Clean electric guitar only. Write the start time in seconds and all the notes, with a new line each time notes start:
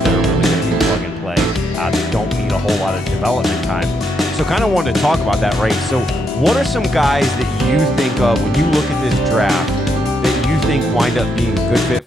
Already playing: C4 E4
0.05 E3
0.24 E3
0.42 C4
0.61 E3
1.55 G3
1.74 E4
1.93 B3
2.12 E4
2.31 B3
2.50 E4
2.59 F#4
2.68 B3
2.87 E4
2.97 F#4
3.06 G3
3.25 E4
3.44 B3
3.63 E4
3.82 B3
4.01 F#4
4.20 B3
4.39 F#4
4.58 G3
4.77 E4
4.95 B3
5.14 E4
5.33 B3
5.52 F#4
5.71 B3
5.90 F#4
6.09 G3
6.27 E4
6.46 B3
6.65 E4
6.84 B3
7.03 F#4
7.22 B3
7.41 F#4
7.60 G3
7.79 D4
7.98 C4
8.17 D4
8.36 C4
8.55 G4
8.74 C4
8.93 G4
9.12 G3
9.30 D4
9.49 C4
9.68 C4
9.77 D4
9.87 C4
10.05 G4
10.24 C4
10.43 G4
10.62 E3
10.81 C4
11.00 E3
11.19 C4
11.38 E3
11.57 E4
11.76 E3
11.95 E4